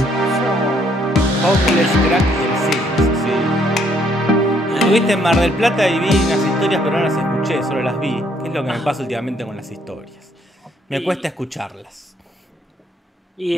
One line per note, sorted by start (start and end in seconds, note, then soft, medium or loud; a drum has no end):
0.00 1.12 C3 medium
0.00 1.14 G3 medium
0.00 1.12 A#3 medium
0.00 1.14 D#4 medium
0.00 1.14 G4 medium
1.15 2.97 C3 medium
1.15 5.29 D#3 medium
1.15 1.45 G3 medium
1.15 5.29 G3 medium
1.15 1.45 C4 medium
1.15 5.29 D#4 medium
1.15 1.45 D#4 medium
1.15 2.97 G4 medium
1.15 1.45 G4 loud
1.15 kick loud
1.15 downlifter medium
1.55 kick medium
1.68 1.82 G3 medium
1.68 1.82 C4 medium
1.68 1.82 D#4 medium
1.68 1.83 G4 medium
1.68 finger snap loud
1.94 2.52 G3 loud
1.94 2.52 C4 medium
1.94 2.52 D#4 medium
1.94 2.52 G4 loud
1.94 kick medium
2.20 kick loud
2.72 finger snap loud
2.98 5.31 A#2 medium
2.98 3.82 G3 medium
2.98 3.82 A#3 medium
2.98 3.82 D#4 medium
2.98 5.31 G4 medium
2.98 3.82 G4 loud
2.98 kick medium
3.77 finger snap loud
4.29 4.58 G3 medium
4.29 4.58 A#3 medium
4.29 4.58 D#4 medium
4.29 4.58 G4 medium
4.81 5.10 G3 medium
4.81 5.10 A#3 medium
4.81 5.10 D#4 medium
4.81 5.10 G4 medium
4.81 finger snap loud
5.31 9.96 C3 medium
5.31 9.96 D#3 medium
5.31 5.47 G3 medium
5.31 9.96 G3 medium
5.31 5.47 C4 medium
5.31 9.96 D#4 medium
5.31 5.48 D#4 medium
5.31 9.96 G4 medium
5.31 5.49 G4 medium
5.31 kick loud
5.31 snare medium
6.09 10.72 G3 medium
6.09 10.73 C4 medium
6.09 10.75 D#4 medium
6.09 kick loud
6.09 crash medium
6.13 10.76 G4 medium